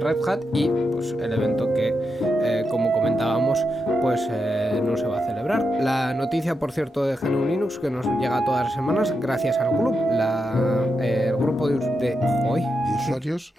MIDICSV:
0, 0, Header, 1, 3, 480
1, 0, Start_track
1, 0, Tempo, 833333
1, 1270, Time_signature, 4, 2, 24, 8
1, 7569, End_track
2, 0, Start_track
2, 0, Title_t, "Vibraphone"
2, 0, Program_c, 0, 11
2, 0, Note_on_c, 0, 70, 85
2, 778, Note_off_c, 0, 70, 0
2, 806, Note_on_c, 0, 72, 78
2, 1255, Note_off_c, 0, 72, 0
2, 1284, Note_on_c, 0, 75, 104
2, 1524, Note_off_c, 0, 75, 0
2, 1529, Note_on_c, 0, 76, 91
2, 2248, Note_on_c, 0, 77, 90
2, 2261, Note_off_c, 0, 76, 0
2, 2486, Note_off_c, 0, 77, 0
2, 2491, Note_on_c, 0, 75, 87
2, 2965, Note_on_c, 0, 77, 74
2, 2974, Note_off_c, 0, 75, 0
2, 3655, Note_off_c, 0, 77, 0
2, 4642, Note_on_c, 0, 80, 96
2, 5093, Note_off_c, 0, 80, 0
2, 5123, Note_on_c, 0, 75, 100
2, 5228, Note_off_c, 0, 75, 0
2, 5360, Note_on_c, 0, 76, 87
2, 6019, Note_off_c, 0, 76, 0
2, 6051, Note_on_c, 0, 71, 53
2, 6077, Note_off_c, 0, 71, 0
2, 6087, Note_on_c, 0, 72, 75
2, 6536, Note_off_c, 0, 72, 0
2, 6802, Note_on_c, 0, 75, 76
2, 7038, Note_on_c, 0, 77, 100
2, 7043, Note_off_c, 0, 75, 0
2, 7281, Note_off_c, 0, 77, 0
2, 7282, Note_on_c, 0, 80, 93
2, 7569, Note_off_c, 0, 80, 0
2, 7569, End_track
3, 0, Start_track
3, 0, Title_t, "Felt piano"
3, 0, Program_c, 1, 0
3, 0, Control_c, 1, 64, 127
3, 0, Note_on_c, 1, 48, 64
3, 0, Note_on_c, 1, 56, 61
3, 0, Note_on_c, 1, 58, 59
3, 0, Note_on_c, 1, 63, 73
3, 303, Note_on_c, 1, 49, 68
3, 308, Note_off_c, 1, 56, 0
3, 308, Note_on_c, 1, 56, 68
3, 315, Note_on_c, 1, 60, 69
3, 317, Note_off_c, 1, 63, 0
3, 317, Control_c, 1, 64, 0
3, 319, Note_on_c, 1, 63, 61
3, 320, Note_off_c, 1, 58, 0
3, 321, Note_off_c, 1, 48, 0
3, 357, Note_on_c, 1, 65, 89
3, 359, Note_off_c, 1, 63, 0
3, 420, Control_c, 1, 64, 127
3, 709, Note_off_c, 1, 49, 0
3, 712, Note_off_c, 1, 56, 0
3, 715, Note_off_c, 1, 60, 0
3, 736, Note_off_c, 1, 65, 0
3, 784, Note_on_c, 1, 49, 71
3, 790, Note_on_c, 1, 56, 59
3, 796, Note_on_c, 1, 60, 69
3, 802, Note_on_c, 1, 68, 77
3, 1138, Note_off_c, 1, 49, 0
3, 1142, Note_off_c, 1, 56, 0
3, 1144, Note_off_c, 1, 60, 0
3, 1147, Note_off_c, 1, 68, 0
3, 1269, Note_on_c, 1, 51, 64
3, 1272, Note_on_c, 1, 54, 59
3, 1277, Note_on_c, 1, 56, 59
3, 1278, Control_c, 1, 64, 0
3, 1280, Note_on_c, 1, 61, 62
3, 1284, Note_on_c, 1, 65, 78
3, 1375, Control_c, 1, 64, 127
3, 1736, Note_off_c, 1, 51, 0
3, 1744, Note_on_c, 1, 51, 79
3, 1747, Note_off_c, 1, 61, 0
3, 1751, Note_off_c, 1, 54, 0
3, 1751, Note_on_c, 1, 55, 73
3, 1753, Note_off_c, 1, 56, 0
3, 1756, Note_on_c, 1, 61, 75
3, 1757, Note_off_c, 1, 65, 0
3, 1758, Control_c, 1, 64, 0
3, 1763, Note_on_c, 1, 64, 88
3, 1855, Control_c, 1, 64, 127
3, 2150, Note_off_c, 1, 51, 0
3, 2153, Note_off_c, 1, 55, 0
3, 2156, Note_off_c, 1, 61, 0
3, 2159, Note_off_c, 1, 64, 0
3, 2224, Note_on_c, 1, 56, 76
3, 2228, Note_on_c, 1, 60, 66
3, 2233, Note_on_c, 1, 65, 69
3, 2236, Note_on_c, 1, 66, 73
3, 2238, Control_c, 1, 64, 0
3, 2240, Note_on_c, 1, 70, 76
3, 2346, Control_c, 1, 64, 127
3, 2630, Note_off_c, 1, 56, 0
3, 2632, Note_off_c, 1, 60, 0
3, 2634, Note_off_c, 1, 65, 0
3, 2636, Note_off_c, 1, 66, 0
3, 2638, Note_off_c, 1, 70, 0
3, 2713, Note_on_c, 1, 56, 75
3, 2718, Note_on_c, 1, 60, 58
3, 2721, Note_on_c, 1, 65, 68
3, 2726, Note_on_c, 1, 66, 68
3, 2731, Note_on_c, 1, 70, 78
3, 3063, Note_off_c, 1, 56, 0
3, 3065, Note_off_c, 1, 60, 0
3, 3067, Note_off_c, 1, 65, 0
3, 3070, Note_off_c, 1, 66, 0
3, 3072, Note_off_c, 1, 70, 0
3, 3183, Note_on_c, 1, 56, 66
3, 3187, Note_on_c, 1, 60, 64
3, 3191, Note_on_c, 1, 63, 60
3, 3197, Control_c, 1, 64, 0
3, 3198, Note_on_c, 1, 70, 72
3, 3281, Control_c, 1, 64, 127
3, 3863, Note_off_c, 1, 56, 0
3, 3866, Note_off_c, 1, 60, 0
3, 3868, Note_off_c, 1, 63, 0
3, 3871, Note_off_c, 1, 70, 0
3, 4159, Control_c, 1, 64, 0
3, 4159, Note_on_c, 1, 56, 91
3, 4164, Note_on_c, 1, 61, 75
3, 4171, Note_on_c, 1, 65, 71
3, 4177, Note_on_c, 1, 72, 104
3, 4255, Control_c, 1, 64, 127
3, 4557, Note_off_c, 1, 56, 0
3, 4560, Note_off_c, 1, 61, 0
3, 4563, Note_off_c, 1, 65, 0
3, 4566, Note_off_c, 1, 72, 0
3, 4629, Note_on_c, 1, 56, 77
3, 4635, Note_on_c, 1, 61, 67
3, 4641, Note_on_c, 1, 65, 63
3, 4647, Note_on_c, 1, 68, 68
3, 4981, Note_off_c, 1, 56, 0
3, 4984, Note_off_c, 1, 61, 0
3, 4987, Note_off_c, 1, 65, 0
3, 4990, Note_off_c, 1, 68, 0
3, 5107, Note_on_c, 1, 51, 66
3, 5112, Note_on_c, 1, 53, 51
3, 5115, Note_on_c, 1, 56, 59
3, 5118, Control_c, 1, 64, 0
3, 5120, Note_on_c, 1, 61, 58
3, 5124, Note_on_c, 1, 65, 70
3, 5148, Note_on_c, 1, 54, 58
3, 5156, Note_off_c, 1, 53, 0
3, 5204, Control_c, 1, 64, 127
3, 5584, Note_off_c, 1, 51, 0
3, 5592, Note_off_c, 1, 56, 0
3, 5593, Note_on_c, 1, 51, 76
3, 5595, Note_off_c, 1, 61, 0
3, 5597, Note_off_c, 1, 65, 0
3, 5598, Control_c, 1, 64, 0
3, 5598, Note_on_c, 1, 52, 53
3, 5604, Note_on_c, 1, 61, 65
3, 5609, Note_off_c, 1, 54, 0
3, 5609, Note_on_c, 1, 64, 92
3, 5636, Note_on_c, 1, 55, 64
3, 5639, Note_off_c, 1, 52, 0
3, 5703, Control_c, 1, 64, 127
3, 5994, Note_off_c, 1, 51, 0
3, 6000, Note_off_c, 1, 61, 0
3, 6002, Note_off_c, 1, 64, 0
3, 6016, Note_off_c, 1, 55, 0
3, 6064, Note_on_c, 1, 48, 78
3, 6068, Note_on_c, 1, 54, 70
3, 6073, Note_on_c, 1, 56, 61
3, 6077, Note_on_c, 1, 58, 67
3, 6079, Control_c, 1, 64, 0
3, 6083, Note_on_c, 1, 65, 75
3, 6193, Control_c, 1, 64, 127
3, 6470, Note_off_c, 1, 48, 0
3, 6472, Note_off_c, 1, 54, 0
3, 6474, Note_off_c, 1, 56, 0
3, 6476, Note_off_c, 1, 58, 0
3, 6479, Note_off_c, 1, 65, 0
3, 6556, Note_on_c, 1, 48, 62
3, 6561, Note_on_c, 1, 54, 67
3, 6565, Note_on_c, 1, 56, 60
3, 6569, Note_on_c, 1, 58, 64
3, 6573, Note_on_c, 1, 63, 81
3, 6905, Note_off_c, 1, 48, 0
3, 6907, Note_off_c, 1, 54, 0
3, 6909, Note_off_c, 1, 56, 0
3, 6911, Note_off_c, 1, 58, 0
3, 6913, Note_off_c, 1, 63, 0
3, 7030, Note_on_c, 1, 48, 65
3, 7034, Note_on_c, 1, 56, 56
3, 7038, Control_c, 1, 64, 0
3, 7041, Note_on_c, 1, 58, 62
3, 7045, Note_on_c, 1, 63, 77
3, 7151, Control_c, 1, 64, 127
3, 7569, Note_off_c, 1, 48, 0
3, 7569, Note_off_c, 1, 56, 0
3, 7569, Note_off_c, 1, 58, 0
3, 7569, Note_off_c, 1, 63, 0
3, 7569, End_track
0, 0, End_of_file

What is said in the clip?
Red Hat y pues el evento que eh, como comentábamos pues eh, no se va a celebrar la noticia por cierto de GNU Linux que nos llega todas las semanas gracias al club la eh, el grupo de, us- de ¡Joy! De usuarios,